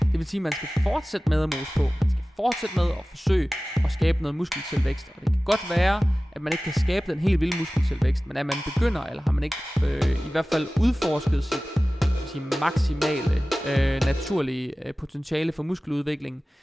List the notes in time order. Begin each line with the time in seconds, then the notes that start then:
0.02 kick
0.52 finger snap
0.77 kick
1.27 kick
1.52 finger snap
1.77 kick
2.02 kick
2.52 finger snap
2.77 kick
3.27 kick
3.52 finger snap
3.77 kick
4.02 kick
4.52 finger snap
4.77 kick
5.27 kick
5.52 finger snap
5.77 kick
6.02 kick
6.52 finger snap
6.77 kick
7.27 kick
7.52 finger snap
7.77 kick
8.02 kick
8.52 finger snap
8.77 kick
9.27 kick
9.52 finger snap
9.77 kick
10.02 kick, snare
10.52 snare
10.77 kick
11.02 snare
11.27 kick
11.52 snare
11.77 kick
12.02 kick, snare
12.52 snare
12.76 kick
13.02 snare
13.27 kick
13.52 snare
13.76 kick
14.02 kick, snare, closed hi-hat
14.27 closed hi-hat